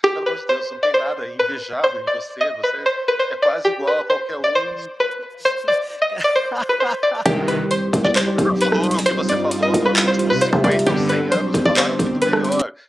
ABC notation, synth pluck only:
X:1
M:4/4
L:1/16
Q:1/4=133
K:Cm
V:1 name="Synth pluck"
G2 =B2 c3 d c4 B4 | c2 d3 e2 =B2 c2 B c2 d2 | G2 =B2 c3 d c4 B4 | c2 d3 e2 d c3 =B c2 d2 |
G2 =B2 c3 d c4 B4 | c2 d3 e2 =B2 c2 B c2 d2 | G2 =B2 c3 d c4 B4 |]